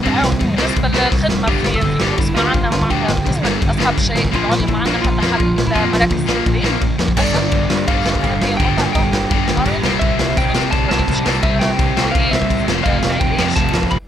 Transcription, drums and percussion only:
0.06 kick, crash
0.24 snare
0.32 kick
0.41 kick, crash
0.58 snare
0.76 kick, crash
0.94 snare
1.11 kick, snare
1.29 snare
1.48 kick, crash
1.64 snare
1.74 kick
1.81 kick, crash
2.00 snare
2.18 kick, crash
2.37 snare
2.54 kick, crash
2.72 snare
2.81 kick
2.90 kick, crash
3.08 snare
3.17 kick
3.26 kick, crash
3.45 snare
3.62 kick, crash
3.80 snare
3.98 kick, crash
4.16 snare
4.25 kick
4.34 kick, crash
4.52 snare
4.60 kick
4.68 kick, crash
4.86 snare
5.04 kick, crash
5.23 snare
5.40 kick, crash
5.58 snare
5.67 kick
5.75 kick, crash
5.93 snare
6.02 kick
6.10 kick, crash
6.29 snare
6.46 kick, crash
6.64 snare
6.81 kick, crash
6.99 snare
7.08 kick
7.17 kick, crash
7.34 snare
7.52 kick, crash
7.70 snare
7.88 kick, crash
8.06 snare
8.15 kick
8.24 kick, crash
8.42 snare
8.60 kick, crash
8.78 snare
8.95 kick, crash
9.13 snare
9.31 kick, crash
9.48 snare
9.57 kick
9.65 kick, crash
9.84 snare
10.01 kick, crash
10.19 snare
10.37 kick, crash
10.55 snare
10.72 kick, crash
10.91 snare
10.99 kick
11.08 kick, crash
11.26 snare
11.43 kick, crash
11.61 snare
11.79 kick, crash
11.97 snare
12.15 kick, crash
12.33 snare
12.42 kick
12.50 kick, crash
12.68 snare
12.86 kick, crash
13.03 snare
13.21 kick, crash
13.39 snare
13.56 kick, crash
13.74 snare
13.83 kick
13.91 kick, crash

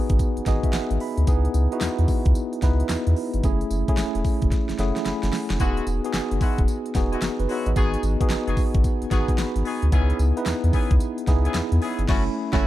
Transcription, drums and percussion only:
0.09 kick, closed hi-hat
0.19 kick, closed hi-hat, tambourine
0.37 closed hi-hat
0.46 kick, snare, closed hi-hat, tambourine
0.63 kick, closed hi-hat
0.73 snare, clap, closed hi-hat, tambourine
0.91 closed hi-hat
1.00 open hi-hat
1.17 closed hi-hat
1.27 kick, closed hi-hat, tambourine
1.45 closed hi-hat
1.54 closed hi-hat, tambourine
1.72 closed hi-hat
1.81 snare, clap, closed hi-hat, tambourine
1.98 closed hi-hat
2.08 kick, open hi-hat, tambourine
2.25 kick, closed hi-hat
2.35 closed hi-hat, tambourine
2.53 closed hi-hat
2.62 kick, snare, closed hi-hat, tambourine
2.80 closed hi-hat
2.89 snare, clap, closed hi-hat, tambourine
3.07 closed hi-hat
3.16 open hi-hat
3.34 closed hi-hat
3.43 kick, closed hi-hat, tambourine
3.61 closed hi-hat
3.71 closed hi-hat, tambourine
3.88 kick, closed hi-hat
3.97 snare, clap, closed hi-hat, tambourine
4.15 closed hi-hat
4.25 kick, open hi-hat, tambourine
4.42 kick, closed hi-hat
4.52 kick, snare, closed hi-hat
4.69 snare, closed hi-hat
4.79 snare, closed hi-hat
4.96 snare, closed hi-hat
5.06 snare, closed hi-hat
5.23 snare, closed hi-hat
5.33 snare, open hi-hat
5.50 snare, closed hi-hat
5.60 kick, closed hi-hat, tambourine
5.77 closed hi-hat
5.87 closed hi-hat, tambourine
6.04 closed hi-hat
6.14 snare, clap, closed hi-hat, tambourine
6.31 closed hi-hat
6.41 kick, open hi-hat, tambourine
6.58 kick, closed hi-hat
6.68 closed hi-hat, tambourine
6.86 closed hi-hat
6.95 kick, snare, closed hi-hat, tambourine
7.13 closed hi-hat
7.22 snare, clap, closed hi-hat, tambourine
7.39 closed hi-hat
7.49 open hi-hat
7.66 closed hi-hat
7.76 kick, closed hi-hat, tambourine
7.94 closed hi-hat
8.03 closed hi-hat, tambourine
8.21 kick, closed hi-hat
8.30 snare, clap, closed hi-hat, tambourine
8.48 closed hi-hat
8.57 kick, open hi-hat, tambourine
8.74 kick, closed hi-hat
8.84 kick, closed hi-hat, tambourine
9.02 closed hi-hat
9.11 kick, snare, closed hi-hat, tambourine
9.28 kick, closed hi-hat
9.38 snare, clap, closed hi-hat, tambourine
9.56 closed hi-hat
9.65 open hi-hat
9.82 closed hi-hat
9.92 kick, closed hi-hat, tambourine
10.10 closed hi-hat
10.19 closed hi-hat, tambourine
10.37 closed hi-hat
10.46 snare, clap, closed hi-hat, tambourine
10.64 closed hi-hat
10.73 kick, open hi-hat, tambourine
10.91 kick, closed hi-hat
11.00 closed hi-hat, tambourine
11.18 closed hi-hat
11.27 kick, snare, closed hi-hat, tambourine
11.45 closed hi-hat
11.54 snare, clap, closed hi-hat, tambourine
11.72 closed hi-hat
11.82 open hi-hat
11.99 closed hi-hat
12.09 kick, snare, crash
12.53 kick, snare

